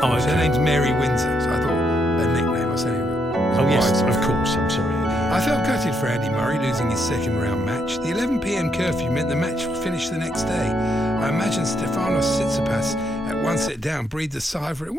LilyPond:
<<
  \new Staff \with { instrumentName = "Pipe organ" } { \time 4/4 \key a \major \tempo 4 = 70 << { b'4 a'4 gis'4 e'4 | b'4 a'4 fis''4. a'8 | b'2.~ b'8 r8 | fis'4 e'4 cis''4. a'8 | } \\ { <b fis'>2 <b e'>2 | <a cis'>1 | <b e'>2 <b e'>2 | <a cis'>2 <a cis'>2 | } >> }
  \new Staff \with { instrumentName = "Pipe organ" } { \clef bass \time 4/4 \key a \major <d, d>4 d,4 <e, e>4 b,4 | <fis, fis>4 cis4 a,4 cis4 | <e, e>4 e'4 <e, e>4 e'4 | <a,, a,>4 b,4 <cis, cis>4 cis'4 | }
>>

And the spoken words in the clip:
Oh, for her. Her name's Mary Windsor. So I thought a nickname. I was saying it was Oh yes, of. of course. I'm sorry, Andy. Yeah. I felt gutted for Andy Murray losing his second round match. The 11 p.m. curfew meant the match finished the next day. I imagine Stefanos Tsitsipas at one set down breathed a sigh of relief.